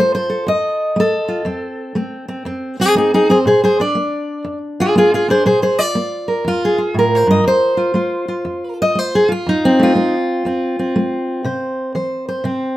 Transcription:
Already playing: A3 F4 A4
0.00 C5
0.15 C5
0.30 A4
0.47 F2 D#5
0.96 A3 A4
1.28 F4
1.45 F2 C4
1.95 A3 C4
2.28 C4
2.45 F2 C4
2.80 C4 D#4 G#4
2.95 A3 D#4 G#4
3.14 D#4 G#4
3.29 C4 G#4 C5
3.46 A#2 G#4 C5
3.64 G#4 C5
3.80 D4 D5
3.95 A#3
4.44 F2
4.80 F4 G#4
4.95 A#3 F4 G#4
5.14 F4 G#4
5.28 D4 G#4 C5
5.45 A#2 G#4 C5
5.62 G#4 C5
5.79 F4 D5
5.95 A#3
6.28 A#4
6.45 F2 F4
6.65 G#4
6.78 F4
6.94 A2
6.99 A#4
7.15 C5
7.27 G2 D#5
7.44 F2 C5
7.77 F4
7.94 A3 F4
8.28 F4
8.45 F2
8.82 D#5
8.95 A3 C5
9.15 G#4
9.29 F4
9.46 F2 D#4
9.65 C4
9.79 A3 F4
9.95 A3 C4
10.45 F2 C4
10.79 C4
10.96 A3
11.44 C3 C5
11.95 E3 C5
12.29 C5
12.44 C3 C4

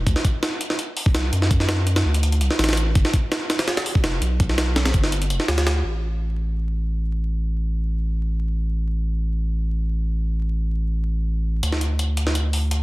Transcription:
0.07 D2, kick, closed hi-hat
0.16 snare
0.25 kick, closed hi-hat
0.43 snare, closed hi-hat
0.61 closed hi-hat
0.70 snare
0.79 closed hi-hat
0.97 open hi-hat
1.06 kick
1.14 C2, snare, closed hi-hat
1.33 F#2, closed hi-hat
1.42 snare
1.51 kick, closed hi-hat
1.60 snare
1.69 snare, closed hi-hat
1.87 closed hi-hat
1.96 snare, closed hi-hat
2.05 D2
2.14 closed hi-hat
2.23 closed hi-hat
2.32 closed hi-hat
2.41 C2, closed hi-hat
2.51 snare
2.59 A1, snare, closed hi-hat
2.64 snare, closed hi-hat
2.69 snare, closed hi-hat
2.73 snare, closed hi-hat
2.77 closed hi-hat
2.95 G1, kick, closed hi-hat
3.05 snare
3.14 kick, closed hi-hat
3.32 snare, closed hi-hat
3.50 snare, closed hi-hat
3.59 snare, closed hi-hat
3.68 snare, closed hi-hat
3.77 snare, closed hi-hat
3.86 open hi-hat
3.95 kick
4.03 F1, snare, closed hi-hat
4.21 B1, closed hi-hat
4.40 kick, closed hi-hat
4.49 snare
4.58 snare, closed hi-hat
4.76 snare, closed hi-hat
4.86 snare, closed hi-hat
4.94 G1, kick, closed hi-hat
5.04 snare
5.12 closed hi-hat
5.22 closed hi-hat
5.30 F1, closed hi-hat
5.40 snare
5.48 D2, snare, closed hi-hat
5.58 snare, closed hi-hat
5.67 snare, closed hi-hat
5.84 A1
11.63 D2, closed hi-hat
11.72 snare
11.81 closed hi-hat
11.99 closed hi-hat
12.17 closed hi-hat
12.27 snare
12.35 closed hi-hat
12.53 open hi-hat
12.71 closed hi-hat

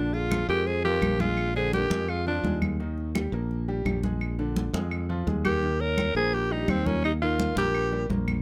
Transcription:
Already playing: A#1 D3 D4 F4
0.13 F4 G#4, high conga
0.31 F3 F4, high conga, claves
0.48 F2 G#3 G4 G#4 A#4, high conga
0.67 G#4 C5, high conga
0.84 F3 F4 G4 A#4, high conga
1.02 A#1, high conga, claves
1.20 G#3 F4 G#4, high conga
1.37 high conga, claves
1.56 D3 D4 G#4 C5, high conga
1.73 G4 A#4, high conga
1.90 F2 G#3 G#4, high conga
2.09 F4 G#4, high conga, claves
2.27 F3 D4 F4, high conga
2.44 D#2 G#3 G#4, high conga
2.62 high conga, claves
2.80 D#3 D#4, high conga
2.98 high conga
3.15 G3 G4, high conga, claves
3.32 A#1 A#3 A#4, high conga
3.51 high conga
3.68 G3 G4, high conga
3.85 A#1, high conga, claves
4.03 G#3 G#4, high conga
4.21 high conga, claves
4.39 D3 D4, high conga
4.56 high conga
4.74 F2 G#3 G#4, high conga
4.91 high conga, claves
5.09 F3 F4, high conga
5.27 D#2 G#3 G#4, high conga
5.45 G4 A#4, high conga, claves
5.63 D#3 D#4, high conga
5.80 A#4 C#5, high conga
5.98 G3 G4, high conga, claves
6.15 A#1 A#3 G#4 A#4 C5, high conga
6.33 G4 A#4, high conga
6.51 G3 D#4 G4, high conga
6.68 D#2 C4 D#4, high conga, claves
6.86 A#3 C#4 F4 A#4, high conga
7.04 D#4 G4, high conga, claves
7.22 D#3 D#4 F4 A#4, high conga
7.39 high conga
7.56 A#1 A#3 G4 A#4, high conga
7.75 high conga, claves
7.92 G3 G4, high conga
8.10 A#1 A#3 A#4, high conga
8.28 high conga, claves

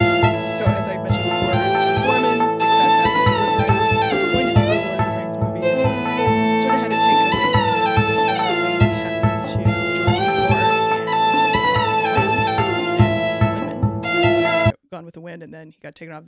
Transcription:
Already playing: A2 E3 F4 F5
0.01 tabla ge
0.22 A2 E3 E5, tabla tin, tabla ge
0.33 E4
0.66 tabla na, tabla ge
1.10 F5, tabla tin, tabla ge
1.19 F4
1.31 tabla na
1.42 tabla ke
1.53 G5, tabla tin, tabla ge
1.63 G4
1.75 tabla na
1.97 A5, tabla tin, tabla ge
2.06 A4
2.18 tabla na
2.40 tabla na
2.60 A5, tabla na
2.72 A4
2.83 tabla te
2.95 tabla te
3.05 B5, tabla ke
3.15 B4, tabla te
3.26 A5, tabla na, tabla ge
3.37 A4
3.47 tabla te
3.58 G5, tabla ge
3.69 G4 A5, tabla na, tabla ge
3.80 A4
3.91 tabla ge
4.02 G5
4.12 G4 F5, tabla te
4.23 F4, tabla te
4.34 tabla ke
4.45 tabla te
4.56 D5, tabla tin, tabla ge
4.66 E4
4.74 E5
4.99 tabla na, tabla ge
5.41 tabla tin, tabla ge
5.63 C5
5.73 C4
5.78 C5
5.84 B4, tabla tin, tabla ge
5.95 B3
6.06 tabla na
6.17 A4
6.27 A3, tabla tin, tabla ge
6.70 tabla na
6.91 A5
7.01 A4
7.12 tabla te
7.23 tabla te
7.32 B5, tabla ke
7.44 B4, tabla te
7.53 A5, tabla na, tabla ge
7.65 A4
7.86 G5
7.96 A5, tabla na, tabla ge
8.08 A4
8.18 tabla te
8.28 G5
8.37 F5, tabla na
8.50 F4
8.80 A2 E3 E5, tabla tin, tabla ge
8.90 E4
9.23 tabla na, tabla ge
9.45 tabla te
9.55 tabla ge
9.65 F5, tabla tin, tabla ge
9.76 F4
10.07 G5, tabla tin, tabla ge
10.18 G4
10.28 tabla na
10.38 tabla ke
10.49 A5, tabla tin, tabla ge
10.60 A4
10.70 tabla na
10.92 tabla na
11.07 B5
11.13 A5, tabla na
11.24 A4
11.34 tabla te
11.45 tabla te
11.53 B5, tabla ke
11.65 B4, tabla te
11.75 A5, tabla na, tabla ge
11.80 B4
11.84 A4
12.06 G5
12.16 G4 A5, tabla na, tabla ge
12.27 A4
12.38 tabla ge
12.47 G5
12.58 G4 F5, tabla na, tabla ge
12.69 F4
12.79 tabla te
12.99 E5, tabla tin, tabla ge
13.10 E4
13.41 tabla na, tabla ge
13.62 tabla te
13.83 tabla tin, tabla ge
14.03 F5
14.13 F4
14.24 E5, tabla tin, tabla ge
14.34 E4
14.45 tabla na
14.66 tabla tin, tabla ge

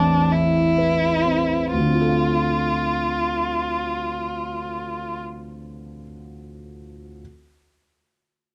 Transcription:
Already playing: A1 E2 C4 D4
0.32 E4
0.78 B4
1.25 C4
1.73 D2 F4
1.80 D3
1.87 C4
1.94 F4
2.01 A4
2.08 F5

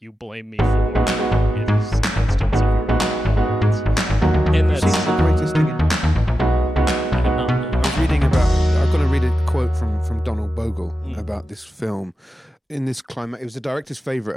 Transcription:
0.59 G#1 G#3 B3 D#4 F#4
0.95 A#1 G#3 B3 D#4 F#4
1.07 snare, clap
1.19 G#3 B3 D#4 F#4
1.32 G#1
1.56 G#2
1.68 G#2
1.92 G#1
2.04 snare, clap
2.16 G#1
2.28 F#1
2.40 G1
2.52 G#1 G#3 B3 D#4 F#4
2.89 A#1 G#3 B3 D#4 F#4
3.01 snare, clap
3.25 G#1
3.37 G#3 B3 D#4 F#4
3.49 G#2
3.61 G#2
3.86 G#1
3.98 snare, clap
4.10 G#1
4.22 D#2 F#3 A#3 D#4 F#4
4.34 D2
4.46 D#2
4.82 F#2 F#3 A#3 D#4 F#4
4.94 snare, clap
5.06 F#3 A#3 D#4 F#4
5.19 D#2
5.43 D#3
5.55 D#3
5.79 D#2
5.91 snare, clap
6.03 D#2
6.16 A1
6.28 A#1
6.39 B1 G#3 B3 D#4 F#4
6.76 C#2 G#3 B3 D#4 F#4
6.88 snare, clap
7.12 B1
7.24 G#3 B3 D#4 F#4
7.37 B2
7.48 B2
7.73 B1
7.85 snare, clap
7.97 B1
8.09 C#2
8.21 D2
8.31 D#2 F#3 A#3 D#4 F#4, kick, crash

